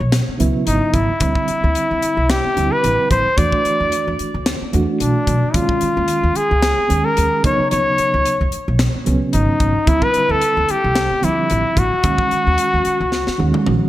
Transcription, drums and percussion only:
0.12 snare, closed hi-hat
0.40 closed hi-hat
0.67 closed hi-hat
0.94 kick, closed hi-hat
1.20 kick, closed hi-hat
1.35 kick
1.48 closed hi-hat
1.75 closed hi-hat
2.02 closed hi-hat
2.30 snare, closed hi-hat
2.57 closed hi-hat
2.84 closed hi-hat
3.11 kick, closed hi-hat
3.38 kick, closed hi-hat
3.52 kick
3.65 closed hi-hat
3.92 closed hi-hat
4.19 closed hi-hat
4.46 snare, closed hi-hat
4.73 closed hi-hat
5.00 closed hi-hat
5.27 kick, closed hi-hat
5.54 kick, closed hi-hat
5.69 kick
5.81 closed hi-hat
6.08 closed hi-hat
6.35 closed hi-hat
6.62 snare, closed hi-hat
6.90 closed hi-hat
7.17 closed hi-hat
7.44 kick, closed hi-hat
7.71 closed hi-hat
7.98 closed hi-hat
8.25 closed hi-hat
8.52 closed hi-hat
8.79 snare, closed hi-hat
9.06 closed hi-hat
9.33 closed hi-hat
9.60 kick, closed hi-hat
9.87 kick, closed hi-hat
10.02 kick
10.14 closed hi-hat
10.41 closed hi-hat
10.69 closed hi-hat
10.96 snare, closed hi-hat
11.23 closed hi-hat
11.50 closed hi-hat
11.77 kick, closed hi-hat
12.03 kick, closed hi-hat
12.18 kick
12.31 closed hi-hat
12.58 closed hi-hat
12.85 closed hi-hat
13.12 snare
13.27 snare
13.54 high tom
13.66 mid tom

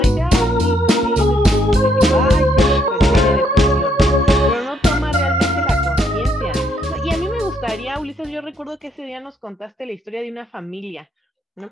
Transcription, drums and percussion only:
0.04 kick, closed hi-hat, tambourine
0.31 kick, snare, closed hi-hat, tambourine
0.60 closed hi-hat, tambourine
0.89 snare, closed hi-hat, tambourine
1.16 closed hi-hat, tambourine
1.45 kick, snare, closed hi-hat, tambourine
1.73 kick, closed hi-hat, tambourine
2.01 snare, closed hi-hat, tambourine
2.30 kick, snare, closed hi-hat, tambourine
2.58 kick, snare, crash
3.01 kick, snare
3.15 kick, snare
3.57 kick, snare
4.00 kick, snare
4.28 kick, snare, crash
4.84 kick, snare, closed hi-hat, tambourine
5.13 closed hi-hat, tambourine
5.41 snare, closed hi-hat, tambourine
5.69 kick, closed hi-hat, tambourine
5.83 closed hi-hat
5.97 kick, snare, closed hi-hat, tambourine
6.25 kick, closed hi-hat, tambourine
6.54 snare, closed hi-hat, tambourine
6.83 snare, closed hi-hat, tambourine
7.11 kick, snare, closed hi-hat, tambourine
7.39 closed hi-hat, tambourine
7.68 snare, closed hi-hat, tambourine
7.96 kick, closed hi-hat, tambourine
8.10 closed hi-hat
8.24 kick, snare, tambourine
8.53 snare, tambourine
8.80 snare, tambourine
8.96 snare
9.10 snare, tambourine
9.24 snare

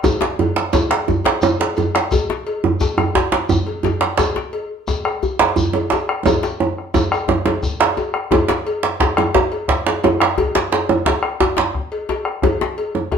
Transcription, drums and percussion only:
0.03 bombo rim, bombo low, cowbell, djembe tone, djembe bass, shekere
0.21 djembe slap, djembe tone
0.39 cowbell, djembe bass
0.56 djembe slap
0.73 bombo rim, bombo low, cowbell, djembe tone, shekere
0.90 bombo rim, cowbell, djembe slap
1.08 djembe bass, shekere
1.24 cowbell, djembe slap, djembe tone
1.42 bombo rim, djembe tone, shekere
1.60 cowbell, djembe slap
1.76 cowbell, djembe bass, shekere
1.95 bombo rim, djembe slap
2.11 bombo rim, bombo low, cowbell, djembe bass, shekere
2.30 djembe slap, djembe tone
2.47 cowbell
2.64 djembe bass
2.80 bombo rim, bombo low, cowbell, djembe tone, shekere
2.98 bombo rim, cowbell, djembe bass
3.15 djembe slap, djembe bass, shekere
3.32 djembe slap, djembe tone
3.49 bombo rim, bombo low, djembe bass, shekere
3.66 cowbell
3.83 cowbell, djembe tone, djembe bass, shekere
4.01 bombo rim, djembe slap
4.17 bombo rim, bombo low, cowbell, djembe slap, djembe bass, shekere
4.36 djembe slap, djembe tone
4.53 cowbell
4.88 bombo rim, bombo low, cowbell, djembe tone, shekere
5.05 bombo rim, cowbell
5.23 djembe bass, shekere
5.39 cowbell, djembe slap, djembe tone
5.56 bombo rim, bombo low, djembe bass, shekere
5.73 cowbell, djembe tone
5.90 cowbell, djembe slap, djembe tone, shekere
6.09 bombo rim
6.26 bombo rim, bombo low, cowbell, djembe tone, djembe bass, shekere
6.43 bombo rim, djembe slap, djembe tone, shekere
6.60 djembe tone
6.78 bombo rim
6.94 bombo low, cowbell, djembe tone, shekere
7.12 bombo rim, cowbell, djembe slap, shekere
7.28 bombo rim, djembe slap, djembe tone, djembe bass
7.46 cowbell, djembe slap, djembe tone
7.63 bombo rim, bombo low, shekere
7.80 bombo rim, cowbell, djembe slap
7.97 cowbell, djembe tone, shekere
8.14 bombo rim, djembe slap
8.31 bombo rim, bombo low, cowbell, djembe tone, djembe bass
8.48 djembe slap, djembe tone
8.67 cowbell
8.83 djembe slap
9.00 bombo rim, bombo low, cowbell, djembe slap, djembe tone
9.17 bombo rim, cowbell, djembe tone
9.34 djembe slap, djembe bass
9.52 cowbell
9.68 bombo rim, bombo low, djembe slap
9.87 cowbell, djembe slap
10.04 cowbell, djembe tone
10.20 bombo rim, djembe slap
10.38 bombo rim, bombo low, cowbell, djembe bass
10.55 djembe slap, djembe tone
10.72 cowbell, djembe slap
10.89 djembe tone
11.05 bombo rim, bombo low, cowbell, djembe slap, djembe tone
11.23 bombo rim
11.40 djembe slap, djembe bass
11.57 djembe slap, djembe tone
11.74 bombo rim, bombo low
11.92 cowbell
12.09 cowbell, djembe tone
12.25 bombo rim
12.42 bombo rim, bombo low, cowbell, djembe tone, djembe bass
12.61 djembe slap, djembe tone
12.78 cowbell
12.95 djembe tone
13.12 bombo rim, bombo low, cowbell, djembe tone

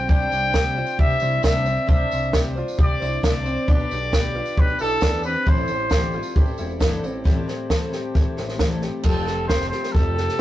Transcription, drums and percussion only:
0.09 kick, tambourine
0.22 tambourine
0.32 tambourine
0.44 tambourine
0.53 kick, snare, tambourine
0.76 tambourine
0.87 tambourine
0.99 kick
1.09 tambourine
1.20 tambourine
1.43 kick, snare, tambourine
1.66 tambourine
1.77 tambourine
1.89 kick, tambourine
2.11 tambourine
2.23 tambourine
2.33 kick, snare, tambourine
2.57 tambourine
2.68 tambourine
2.79 kick
3.02 tambourine
3.13 tambourine
3.23 kick, snare, tambourine
3.46 tambourine
3.57 tambourine
3.68 kick, tambourine
3.80 tambourine
3.91 tambourine
4.02 tambourine
4.13 kick, snare, tambourine
4.34 tambourine
4.46 tambourine
4.57 kick
4.68 tambourine
4.79 tambourine
4.90 tambourine
5.01 kick, snare, tambourine
5.23 tambourine
5.35 tambourine
5.46 kick, tambourine
5.57 tambourine
5.68 tambourine
5.79 tambourine
5.90 kick, snare, tambourine
6.11 tambourine
6.23 tambourine
6.36 kick
6.46 tambourine
6.58 tambourine
6.69 tambourine
6.80 kick, snare, tambourine
6.92 tambourine
7.04 tambourine
7.25 kick, snare
7.48 snare
7.70 kick, snare
7.92 snare
8.15 kick, snare
8.37 snare
8.49 snare
8.59 kick, snare
8.82 snare
9.03 kick, snare, crash
9.27 snare
9.49 kick, snare
9.61 snare
9.72 snare
9.83 snare
9.95 kick, snare
10.17 snare
10.29 snare

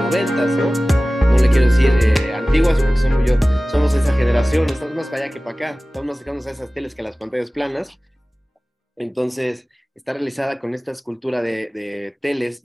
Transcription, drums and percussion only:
0.12 cabasa
0.27 cabasa
0.75 cabasa
0.89 kick, cabasa
1.38 cabasa
1.53 cabasa
2.01 cabasa
2.16 finger snap, kick, cabasa
2.64 cabasa
2.79 cabasa
3.27 cabasa
3.42 kick, cabasa
3.90 cabasa
4.05 cabasa
4.53 cabasa
4.68 finger snap, kick, cabasa
5.17 cabasa
5.32 cabasa
5.80 cabasa
5.94 kick, cabasa
6.43 cabasa
6.58 cabasa
7.06 cabasa
7.21 finger snap, kick, cabasa
7.69 cabasa
7.84 cabasa
8.32 cabasa

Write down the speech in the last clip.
noventas, ¿no? No le quiero decir eh, antiguas porque somos yo, somos esa generación, estamos más para allá que para acá, estamos más cercanos a esas teles que a las pantallas planas. Entonces, está realizada con esta escultura de, teles